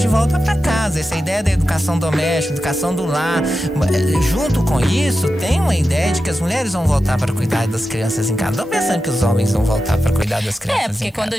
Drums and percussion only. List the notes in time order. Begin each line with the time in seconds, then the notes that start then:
0.45 shaker
1.12 shaker
1.46 kick
1.79 shaker
2.13 snare
2.47 shaker
3.15 shaker
3.82 shaker
4.16 kick
4.50 shaker
4.83 snare
5.17 shaker
5.84 shaker
6.51 shaker
6.85 kick
7.19 shaker
7.38 mid tom
7.52 snare
7.86 shaker
8.39 mid tom
8.53 shaker
9.21 shaker
9.55 kick
9.88 shaker